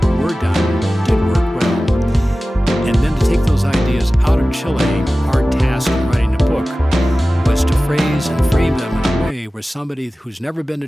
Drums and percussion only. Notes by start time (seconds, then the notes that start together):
0.02 kick, closed hi-hat
0.29 closed hi-hat
0.55 snare, clap, closed hi-hat
0.82 open hi-hat
1.08 kick, closed hi-hat
1.35 kick, closed hi-hat
1.61 snare, clap, closed hi-hat
1.88 kick, closed hi-hat
2.15 kick, closed hi-hat
2.41 closed hi-hat
2.67 snare, clap, closed hi-hat
2.94 kick, open hi-hat
3.21 kick, closed hi-hat
3.34 closed hi-hat
3.47 kick, closed hi-hat
3.74 snare, clap, closed hi-hat
4.01 closed hi-hat
4.14 kick
4.27 kick, closed hi-hat
4.54 closed hi-hat
4.80 snare, clap, closed hi-hat
5.07 open hi-hat
5.33 kick, closed hi-hat
5.60 kick, closed hi-hat
5.86 snare, clap, closed hi-hat
6.13 kick, closed hi-hat
6.40 kick, closed hi-hat
6.66 closed hi-hat
6.92 snare, clap, closed hi-hat
7.19 open hi-hat
7.46 kick, closed hi-hat
7.72 kick, closed hi-hat
7.99 snare, clap, closed hi-hat
8.26 closed hi-hat
8.39 kick
8.52 kick, closed hi-hat
8.79 closed hi-hat
9.05 snare, clap, closed hi-hat